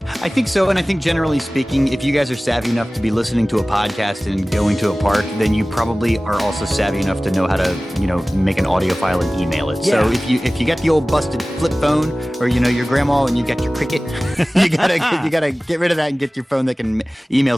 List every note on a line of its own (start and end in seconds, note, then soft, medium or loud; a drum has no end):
0.00 0.12 A2 medium
0.00 1.67 E3 medium
0.00 1.69 A3 medium
0.00 1.67 C#4 medium
0.00 0.44 E4 medium
0.00 0.44 A4 medium
0.00 0.44 C#5 medium
0.00 0.45 E5 medium
0.00 kick medium
0.15 muted fingered electric bass stroke soft
0.15 snare loud
0.15 closed hi-hat loud
0.32 0.43 A2 medium
0.46 kick medium
0.46 closed hi-hat medium
0.64 0.74 C#2 medium
0.77 1.01 C#2 medium
0.77 closed hi-hat medium
1.08 1.32 A1 medium
1.08 1.71 E4 medium
1.08 1.71 A4 medium
1.08 1.71 C#5 medium
1.08 1.72 E5 medium
1.08 kick medium
1.08 closed hi-hat medium
1.40 snare loud
1.40 closed hi-hat medium
1.71 2.18 B1 medium
1.71 4.35 D#3 medium
1.71 4.35 F#3 medium
1.71 4.35 B3 medium
1.71 2.71 D#4 medium
1.71 2.72 F#4 medium
1.71 2.72 B4 medium
1.71 1.78 D5 medium
1.71 kick loud
1.71 open hi-hat medium
1.78 2.75 D#5 medium
1.88 closed hi-hat soft
2.02 closed hi-hat medium
2.34 closed hi-hat medium
2.51 2.61 B2 medium
2.51 kick medium
2.65 muted fingered electric bass stroke soft
2.65 snare loud
2.65 closed hi-hat medium
2.82 2.92 B2 medium
2.96 kick medium
2.96 closed hi-hat medium
3.13 3.24 B2 medium
3.27 3.51 B1 medium
3.27 closed hi-hat medium
3.58 3.82 B1 medium
3.58 4.28 D#4 medium
3.58 4.28 F#4 medium
3.58 4.28 B4 medium
3.58 4.28 D#5 medium
3.58 kick medium
3.58 closed hi-hat medium
3.75 closed hi-hat soft
3.90 snare loud
3.90 closed hi-hat medium
4.21 4.45 D#2 medium
4.21 kick medium
4.21 closed hi-hat medium
4.38 closed hi-hat medium
4.52 4.76 E2 loud
4.52 6.69 G#3 medium
4.52 9.17 B3 medium
4.52 5.44 D#4 medium
4.52 5.44 E4 medium
4.52 5.44 G#4 medium
4.52 6.69 G#4 medium
4.52 5.44 B4 medium
4.52 6.69 D#5 medium
4.52 5.44 D#5 loud
4.52 kick loud
4.52 closed hi-hat medium
4.52 crash medium
4.52 tambourine soft
4.83 closed hi-hat medium
4.83 tambourine soft
5.01 5.24 E2 medium
5.01 kick loud
5.14 snare loud
5.14 closed hi-hat loud
5.14 tambourine medium
5.32 tambourine soft
5.46 5.69 D#2 loud
5.46 kick medium
5.46 closed hi-hat medium
5.46 tambourine medium
5.77 6.01 E2 loud
5.77 closed hi-hat medium
5.77 tambourine medium
6.08 6.32 E2 medium
6.08 kick medium
6.08 closed hi-hat medium
6.08 tambourine medium
6.26 6.39 B5 medium
6.39 6.56 G#5 medium
6.39 snare loud
6.39 closed hi-hat medium
6.39 tambourine medium
6.57 6.67 D#2 medium
6.57 6.87 E5 medium
6.57 tambourine soft
6.70 6.84 C#2 loud
6.70 9.19 C#3 medium
6.70 9.19 G#3 medium
6.70 7.71 C#4 medium
6.70 7.71 E4 medium
6.70 9.19 E4 medium
6.70 7.72 G#4 medium
6.70 7.72 B4 medium
6.70 7.72 C#5 loud
6.70 kick loud
6.70 open hi-hat medium
6.70 tambourine medium
6.88 6.99 C2 medium
6.88 closed hi-hat medium
7.02 7.26 C#2 loud
7.02 closed hi-hat medium
7.02 tambourine medium
7.34 closed hi-hat medium
7.34 tambourine soft
7.51 7.74 C#2 loud
7.51 kick medium
7.64 snare loud
7.64 closed hi-hat loud
7.64 tambourine medium
7.82 tambourine soft
7.96 8.20 B1 medium
7.96 kick loud
7.96 closed hi-hat medium
7.96 tambourine medium
8.27 8.51 C#2 medium
8.27 kick loud
8.27 closed hi-hat loud
8.27 tambourine medium
8.58 8.82 C#2 medium
8.58 9.19 C#4 medium
8.58 9.20 E4 medium
8.58 9.21 G#4 medium
8.58 9.21 B4 medium
8.58 9.20 C#5 loud
8.58 kick medium
8.58 closed hi-hat medium
8.58 tambourine medium
8.90 snare loud
8.90 closed hi-hat medium
8.90 tambourine medium
9.07 9.18 B1 medium
9.07 tambourine soft
9.21 9.34 F#1 medium
9.21 11.69 F#3 medium
9.21 10.21 C#4 medium
9.21 11.69 C#4 medium
9.21 10.22 E4 medium
9.21 11.69 E4 medium
9.21 10.22 F#4 medium
9.21 11.69 A4 medium
9.21 10.22 A4 medium
9.21 10.22 C#5 loud
9.21 kick loud
9.21 open hi-hat medium
9.21 tambourine medium
9.38 9.49 F1 medium
9.38 closed hi-hat medium
9.52 9.76 F#1 loud
9.52 closed hi-hat medium
9.52 tambourine soft
9.84 closed hi-hat medium
9.84 tambourine soft
10.01 10.24 F#1 medium
10.01 kick loud
10.14 snare loud
10.14 closed hi-hat loud
10.14 tambourine medium
10.46 10.70 E1 loud
10.46 kick medium
10.46 closed hi-hat medium
10.46 tambourine medium
10.78 11.01 F#1 medium
10.78 closed hi-hat loud
10.78 tambourine medium
11.08 11.32 F#1 loud
11.08 11.71 C#4 medium
11.08 11.71 E4 medium
11.08 11.70 F#4 medium
11.08 11.70 A4 medium
11.08 11.16 B4 medium
11.08 kick medium
11.08 closed hi-hat medium
11.08 tambourine soft
11.16 11.75 C#5 loud
11.40 snare loud
11.40 closed hi-hat medium
11.40 tambourine medium
11.57 11.68 E1 medium
11.57 tambourine soft
11.70 11.84 B1 loud
11.70 14.35 A3 medium
11.70 12.71 B3 medium
11.70 14.35 B3 medium
11.70 12.71 D#4 medium
11.70 14.35 D#4 loud
11.70 12.72 F#4 medium
11.70 12.72 A4 medium
11.70 12.72 B4 loud
11.70 kick loud
11.70 open hi-hat medium
11.70 tambourine medium
11.88 11.99 A#1 medium
11.88 closed hi-hat medium
12.02 12.26 B1 loud
12.02 closed hi-hat medium
12.02 tambourine soft
12.34 closed hi-hat medium
12.34 tambourine soft
12.51 12.74 B1 loud
12.51 kick medium
12.65 snare loud
12.65 closed hi-hat loud
12.65 tambourine medium
12.82 tambourine soft
12.96 13.27 A1 medium
12.96 kick loud
12.96 closed hi-hat medium
12.96 tambourine medium
13.27 13.51 B1 loud
13.27 closed hi-hat loud
13.27 tambourine medium
13.58 13.82 B1 loud
13.58 14.28 B3 medium
13.58 14.28 D#4 medium
13.58 14.28 F#4 medium
13.58 14.28 A4 medium
13.58 14.28 B4 medium
13.58 kick medium
13.58 closed hi-hat medium
13.58 tambourine medium
13.76 closed hi-hat soft
13.90 closed hi-hat medium
13.90 high tom medium
13.90 tambourine medium
14.07 14.18 A1 medium
14.07 tambourine soft
14.21 14.34 D2 medium
14.21 closed hi-hat medium
14.21 mid tom loud
14.21 tambourine soft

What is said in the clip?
I think so, and I think generally speaking, if you guys are savvy enough to be listening to a podcast and going to a park, then you probably are also savvy enough to know how to, you know, make an audio file and email it. So if you if you got the old busted flip phone, or you know your grandma and you got your cricket, you gotta you gotta get rid of that and get your phone that can email